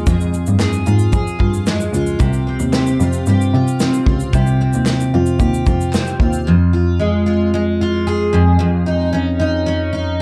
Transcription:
Already playing: G#3 F4
0.07 F2 G#4, kick, shaker
0.21 shaker
0.34 shaker
0.47 G2, shaker
0.59 G#4, snare, clap, shaker
0.73 shaker
0.86 G#2 F4, shaker
0.99 shaker
1.12 F2 G#4, kick, shaker
1.27 shaker
1.39 G2 F4, kick
1.54 shaker
1.67 G#3, snare, clap, shaker
1.80 shaker
1.93 C#2 F4, shaker
2.07 shaker
2.19 C2 C3 G4, kick, shaker
2.33 shaker
2.47 C4
2.60 D#2, shaker
2.73 G4, snare, clap, shaker
2.87 shaker
3.00 F2 F4, shaker
3.13 shaker
3.26 G2 G4, shaker
3.42 shaker
3.54 C3 F4
3.68 shaker
3.80 C4, snare, clap, shaker
3.94 shaker
4.06 C#2 F4, kick
4.20 shaker
4.33 C2 C3 G4, kick, shaker
4.47 shaker
4.61 C4
4.73 D#2, shaker
4.86 G4, snare, clap, shaker
5.00 shaker
5.14 F2 F4
5.26 shaker
5.39 D#2 G4, kick, shaker
5.54 shaker
5.66 F2 F4, kick, shaker
5.81 shaker
5.93 C4, snare, clap, shaker
6.07 shaker
6.20 D#2 F4, kick
6.33 shaker
6.47 F2
6.73 F4
6.99 G#3
7.26 F4
7.54 G#3
7.81 F4
8.07 G#4
8.33 F2
8.59 F2
8.86 D#4
9.13 C#4
9.40 D#4
9.66 C#4
9.93 D#4

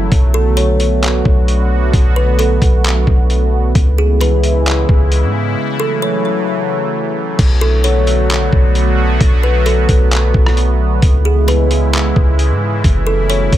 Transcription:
Already playing: F#3 A3
0.12 B1 D3 B3 F#4, kick, closed hi-hat
0.34 A4
0.57 C#5, closed hi-hat
0.80 closed hi-hat
1.03 clap, closed hi-hat
1.25 B1, kick
1.48 closed hi-hat
1.93 B1, kick, closed hi-hat
2.16 B4
2.39 A4, closed hi-hat
2.62 B1, kick, closed hi-hat
2.84 clap, closed hi-hat
3.07 B1, kick
3.30 closed hi-hat
3.75 C#2 C#3 E3 G#3 E4, kick, closed hi-hat
3.98 G#4
4.21 B4, closed hi-hat
4.44 closed hi-hat
4.66 clap, closed hi-hat
4.89 C#2, kick
5.12 closed hi-hat
5.23 G#2
5.57 E3 F#3 A3
5.80 A4
6.02 C#5
7.39 B1 D3 F#3 A3 B3 F#4, kick, closed hi-hat, crash
7.61 A4
7.84 C#5, closed hi-hat
8.07 closed hi-hat
8.30 clap, closed hi-hat
8.53 B1, kick
8.75 closed hi-hat
9.21 B1, kick, closed hi-hat
9.43 B4
9.66 A4, closed hi-hat
9.89 B1, kick, closed hi-hat
10.11 clap, closed hi-hat
10.34 B1, kick
10.46 cross-stick
10.57 closed hi-hat
11.02 C#2 C#3 E3 G#3 E4, kick, closed hi-hat
11.25 G#4
11.48 B4, closed hi-hat
11.71 closed hi-hat
11.93 clap, closed hi-hat
12.16 C#2, kick
12.39 closed hi-hat
12.50 G#2
12.84 F#1 C#3 F#3 A3 E4, kick, closed hi-hat
13.07 A4
13.30 C#5, closed hi-hat
13.53 F#1, kick, closed hi-hat

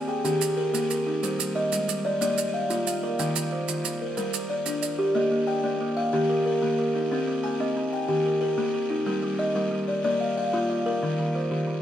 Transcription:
Already playing: C4 D5
0.08 G#4 G5
0.25 D#3 C4 G4, maracas
0.41 G4, maracas
0.57 A#4
0.74 D#3 A#3, maracas
0.90 A#4, maracas
1.07 D#4
1.23 G3 C5, maracas
1.39 G3, maracas
1.55 D#5
1.72 G3 G#3, maracas
1.88 G3, maracas
2.05 D5 D#5
2.21 G3 A#3 D5, maracas
2.38 D5, maracas
2.54 F5
2.70 A#3 F4, maracas
2.87 F5, maracas
3.03 A#4
3.19 D#3 G5, maracas
3.36 D#3, maracas
3.52 C5
3.68 D#3 F4, maracas
3.84 D#3, maracas
4.01 A#4 C5
4.17 D#3 G3 A#4, maracas
4.34 A#4, maracas
4.50 D5
4.66 G3 D4, maracas
4.82 D5, maracas
4.99 G4
5.15 A#3 D#5
5.31 A#3
5.47 G5
5.64 A#3 D5
5.81 A#3
5.97 F5
6.13 D#3 A#3 G4
6.29 A#4
6.46 A#4
6.62 D#3 A#3
6.79 A#4
6.95 D#4
7.11 C4 A#4
7.27 C4
7.44 G#5
7.60 C4 D#5
7.77 C4
7.93 G5
8.08 D#3 C4 G4
8.26 A#4
8.41 A#4
8.58 D#3 A#3
8.74 A#4
8.90 D#4
9.06 G3 A#4
9.23 G3
9.39 D#5
9.55 G3 A#4
9.71 G3
9.88 D5
10.04 G3 A#3 D5
10.21 F5
10.38 F5
10.53 A#3 F4
10.70 F5
10.86 A#4
11.03 D#3
11.19 D#3
11.35 C5
11.51 D#3 G4
11.67 D#3

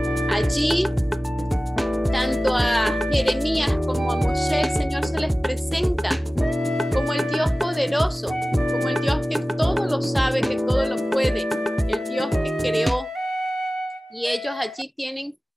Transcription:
Already playing: B1 B2 B3 D4 E4 A4 D5
0.04 shaker
0.17 low bongo, shaker
0.31 cross-stick, shaker
0.43 kick, high bongo, shaker
0.58 shaker
0.70 cross-stick, low bongo, shaker
0.85 cross-stick, shaker
0.97 kick, low conga, shaker
1.12 cross-stick, shaker
1.25 A5, shaker
1.39 low bongo, shaker
1.51 F#5, kick, high bongo, shaker
1.66 shaker
1.76 A1 A3 E4 G4 B4 D5, cross-stick, snare, high bongo, low conga, shaker
1.81 D5
1.93 high bongo, shaker
2.05 E5, kick, low conga, shaker
2.20 shaker
2.33 low bongo, shaker
2.47 cross-stick, shaker
2.59 D5, kick, high bongo, shaker
2.74 shaker
2.86 cross-stick, low bongo, shaker
3.01 cross-stick, shaker
3.13 E5, kick, low conga, shaker
3.28 cross-stick, shaker
3.41 shaker
3.55 low bongo, shaker
3.67 D#2 D#3 D#4 F4 G4 D5, kick, high bongo, shaker
3.82 shaker
3.95 G5, high bongo, low conga, shaker
4.09 high bongo, shaker
4.19 D2 D3 D4 E4 F#4 F#5, kick, low conga, shaker
4.24 C#5
4.36 shaker
4.49 low bongo, shaker
4.64 cross-stick, snare, shaker
4.76 kick, high bongo, shaker
4.90 shaker
5.02 cross-stick, low bongo, shaker
5.17 cross-stick, low bongo, shaker
5.30 kick, low conga, shaker
5.44 cross-stick, shaker
5.57 shaker
5.71 low bongo, shaker
5.83 kick, high bongo, shaker
5.99 cross-stick, shaker
6.11 cross-stick, snare, high bongo, low conga, shaker
6.26 high bongo, shaker
6.36 B2 B3 D4 E4 E5, kick, low conga, shaker
6.40 A4 D5
6.52 shaker
6.65 low bongo, shaker
6.80 cross-stick, shaker
6.92 D5, kick, high bongo, shaker
7.07 shaker
7.19 cross-stick, low bongo, shaker
7.34 cross-stick, shaker
7.46 E5, kick, low conga, shaker
7.61 cross-stick, shaker
7.73 shaker
7.87 low bongo, shaker
8.00 kick, high bongo, shaker
8.15 shaker
8.27 F#5, high bongo, low conga, shaker
8.42 high bongo, shaker
8.52 B2 B3 D4 E4 D5, kick, low conga, shaker
8.56 A4 D5
8.68 shaker
8.81 low bongo, shaker
8.96 cross-stick, shaker
9.08 kick, high bongo, shaker
9.23 shaker
9.35 cross-stick, low bongo, shaker
9.50 cross-stick, shaker
9.61 B2 B3 D4 E4 A4 C#5, kick, low conga, shaker
9.77 cross-stick, shaker
9.89 shaker
10.03 low bongo, shaker
10.16 kick, high bongo, shaker
10.31 shaker
10.41 A3 E4 G4 B4, cross-stick, snare, high bongo, low conga, shaker
10.46 D5
10.58 high bongo, shaker
10.70 E5, kick, low conga, shaker
10.85 shaker
10.97 low bongo, shaker
11.12 cross-stick, shaker
11.24 D5, kick, high bongo, shaker
11.39 shaker
11.51 cross-stick, low bongo, shaker
11.66 cross-stick, shaker
11.78 E5, kick, low conga, shaker
11.93 cross-stick, shaker
12.06 shaker
12.20 low bongo, shaker
12.31 D#3 D#4 F4 G4 C#5 D#5, kick, high bongo, shaker
12.40 D#5
12.47 shaker
12.59 high bongo, low conga, shaker
12.74 high bongo, shaker
12.86 E5, kick, snare
13.15 F#5
14.23 E5
14.77 F#5

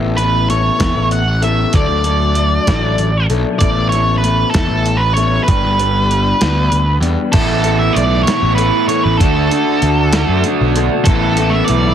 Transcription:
Already playing: A1 A3 B3 E4 A4
0.17 A3 B3 E4 A4 B4, closed hi-hat
0.48 A3 B3 E4 A4 C#5, closed hi-hat
0.78 E2 A3 B3 E4 A4, kick, snare, closed hi-hat
0.96 A1
1.11 F#5, closed hi-hat
1.41 A3 B3 E4 A4 E5, closed hi-hat
1.73 D2 F#3 A3 D4 A4 D5, kick, closed hi-hat
1.89 D2
2.04 F#3 A3 D4 A4, closed hi-hat
2.35 F#3 A3 D4 A4, closed hi-hat
2.67 A1 F#3 A3 D4 A4, kick, snare, closed hi-hat
2.98 A1, closed hi-hat
3.29 B1 F#3 A3 D4 A4, closed hi-hat
3.59 A1 A3 B3 E4 A4 D5, kick, closed hi-hat
3.89 C#5, closed hi-hat
3.93 A3 B3 E4 A4
4.18 B4
4.24 A3 B3 E4 A4, closed hi-hat
4.50 A4
4.54 E2 A3 B3 E4, kick, snare, closed hi-hat
4.69 A1
4.86 closed hi-hat
4.97 B4
5.13 B3 E4 A4 C#5, closed hi-hat
5.17 A3
5.44 B4
5.48 G1 G3 B3 D4 G4, kick, closed hi-hat
5.64 G1
5.78 G3 B3 D4 G4, closed hi-hat
6.10 G3 B3 D4 G4, closed hi-hat
6.40 D2 G3 B3 D4 G4, snare, closed hi-hat
6.72 D2, closed hi-hat
7.01 E2 G3 B3 D4 G4, closed hi-hat
7.32 A1 A2 E3 A3 B3 E4 A4, kick, closed hi-hat, crash
7.63 A3 B3 E4 A4, closed hi-hat
7.79 E5
7.93 B1 A3 B3 E4 A4 D5, closed hi-hat
8.23 A3 B3 E4 A4 C#5
8.27 A2 E3, snare, closed hi-hat
8.42 A1
8.55 A3 B3 E4 A4 B4, closed hi-hat
8.88 A3 B3 E4 A4 C#5, closed hi-hat
9.03 A1 B4
9.17 D2 D3 A3 D4 F#4 A4, kick, closed hi-hat
9.22 A4
9.50 A3 D4 F#4 A4, closed hi-hat
9.81 D2 A3 D4 F#4 A4, closed hi-hat
10.12 D3 A3 D4 F#4 A4, snare, closed hi-hat
10.28 F#2
10.44 A3 D4 F#4 A4, closed hi-hat
10.61 B1
10.75 A3 D4 F#4 A4, closed hi-hat
11.05 A1 A2 E3 A3 B3 E4 A4 B4 E5 B5, kick, closed hi-hat
11.37 A3 B3 E4 A4, closed hi-hat
11.50 E5
11.65 A3 D5, closed hi-hat
11.69 B1 B3 E4 A4

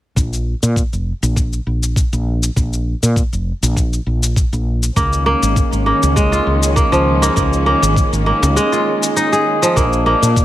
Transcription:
0.16 A#1, kick, cabasa
0.33 cabasa
0.63 A#2, cabasa
0.76 kick, cabasa
0.93 F1, cabasa
1.23 A#1, cabasa
1.36 kick, cabasa
1.53 cabasa
1.67 A#1
1.83 cabasa
1.96 kick, cabasa
2.13 A#1, cabasa
2.43 cabasa
2.56 A#1, kick, cabasa
2.73 cabasa
3.03 A#2, cabasa
3.16 kick, cabasa
3.33 F1, cabasa
3.63 A#1, cabasa
3.76 kick, cabasa
3.93 cabasa
4.06 A#1
4.23 cabasa
4.36 kick, cabasa
4.53 A#1, cabasa
4.83 cabasa
4.96 C#2 D#3 G#3 A#3 C#4, kick, cabasa
5.13 cabasa
5.26 A#3
5.43 G#1, cabasa
5.56 kick, cabasa
5.73 G#1, cabasa
5.86 A#3
6.03 C#2, cabasa
6.16 G#3, kick, cabasa
6.32 F4, cabasa
6.47 C#2
6.63 cabasa
6.76 A#3, kick, cabasa
6.92 C#2 F3, cabasa
7.22 A#3, cabasa
7.36 C#2 A#3, kick, cabasa
7.53 cabasa
7.66 A#3
7.82 G#1, cabasa
7.96 kick, cabasa
8.13 G#1, cabasa
8.26 A#3
8.43 C#2, cabasa
8.56 G#3, cabasa
8.72 F4, cabasa
9.03 cabasa
9.16 D#4, cabasa
9.32 G#4, cabasa
9.62 F3, cabasa
9.76 A#1 F3 A#3 D4, kick, cabasa
9.93 cabasa
10.06 A#3
10.22 A#2, cabasa
10.37 kick, cabasa

